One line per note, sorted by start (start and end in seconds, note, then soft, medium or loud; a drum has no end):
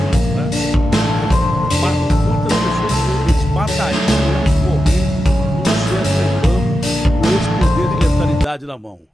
0.00 0.46 D3 medium
0.00 0.12 F#3 medium
0.00 0.22 C#4 medium
0.00 0.22 E4 medium
0.13 0.76 A#1 medium
0.13 3.28 A#3 medium
0.13 kick medium
0.13 closed hi-hat medium
0.52 1.70 D4 medium
0.52 closed hi-hat medium
0.74 kick medium
0.92 1.23 A1 medium
0.92 2.10 A4 medium
0.92 snare medium
0.92 closed hi-hat medium
1.30 1.62 A#1 medium
1.30 2.49 C5 medium
1.30 kick medium
1.30 closed hi-hat medium
1.70 2.02 F1 loud
1.70 4.07 D4 medium
1.70 closed hi-hat medium
2.10 2.42 A1 medium
2.10 2.90 A4 medium
2.10 kick medium
2.10 closed hi-hat medium
2.49 2.81 A#1 loud
2.49 3.38 C5 medium
2.49 snare loud
2.49 closed hi-hat medium
2.89 3.28 C2 medium
2.89 4.46 A4 medium
2.89 closed hi-hat medium
3.28 3.92 D2 medium
3.28 kick medium
3.28 closed hi-hat medium
3.67 4.85 F#3 medium
3.67 closed hi-hat medium
3.91 snare soft
4.08 4.39 C#2 medium
4.08 5.24 C#4 medium
4.08 snare medium
4.08 closed hi-hat medium
4.46 5.61 D2 medium
4.46 5.64 E4 medium
4.46 kick medium
4.46 closed hi-hat medium
4.86 6.43 F#3 medium
4.86 kick medium
4.86 closed hi-hat medium
5.26 6.03 C#4 medium
5.26 kick medium
5.26 closed hi-hat medium
5.65 5.96 A1 medium
5.65 6.52 E4 medium
5.65 snare loud
5.65 closed hi-hat medium
5.87 closed hi-hat medium
6.04 6.36 G1 medium
6.04 6.52 C#4 medium
6.04 closed hi-hat medium
6.43 7.07 A#1 medium
6.43 8.44 A#3 medium
6.43 kick medium
6.43 closed hi-hat medium
6.83 8.01 D4 soft
6.83 closed hi-hat medium
7.05 kick medium
7.22 7.54 A1 medium
7.22 8.41 A4 medium
7.22 snare medium
7.22 closed hi-hat medium
7.61 7.93 A#1 medium
7.61 8.44 C5 medium
7.61 kick medium
7.61 closed hi-hat medium
8.01 8.41 F1 medium
8.01 8.44 D4 medium
8.01 kick medium
8.01 closed hi-hat medium
8.41 8.44 A1 medium
8.41 8.44 A4 medium
8.41 kick medium
8.41 closed hi-hat medium